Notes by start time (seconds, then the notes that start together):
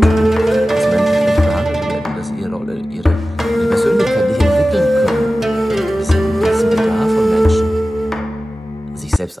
Already playing: D2
0.02 A3 A4, darbuka dum
0.10 A3
0.17 A3
0.25 A3
0.32 A3 A#4
0.36 A3, darbuka tek
0.47 A3
0.52 A3 C5
0.69 D4 D5, darbuka tek
0.77 D4
0.83 D4
0.91 D4
0.98 D4
1.04 D4, darbuka ka
1.13 D4
1.21 D4
1.27 D4
1.35 D4, darbuka dum
1.43 D4
1.50 D4
1.57 D4
1.66 D4
1.72 D4, darbuka ka
1.82 D4
1.90 D4
2.05 darbuka tek
3.05 D2, darbuka dum
3.23 darbuka ka
3.39 A#3 A#4, darbuka tek
3.72 darbuka tek
4.00 D4
4.05 C4 C5, darbuka ka
4.40 D4 D5, darbuka dum
4.73 C5
5.07 A#3 A#4, darbuka tek
5.41 A3 A4
5.70 F3 G4
5.77 G3
5.82 F4
5.88 G4
6.08 G3 G4, darbuka dum
6.27 darbuka ka
6.42 A3 A4, darbuka tek
6.59 A#4
6.71 A#3
6.76 A3 A4, darbuka tek
7.11 darbuka ka
7.45 darbuka dum
8.12 darbuka tek
9.12 D2, darbuka dum